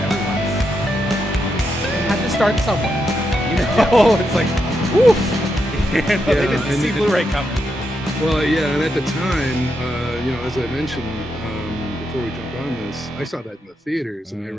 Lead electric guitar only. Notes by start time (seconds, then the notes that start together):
Already playing: E5
0.11 F#5
0.36 E5
0.87 D5
1.84 D5
2.34 E5
2.84 G5
3.34 F#5
3.58 E5
4.70 D5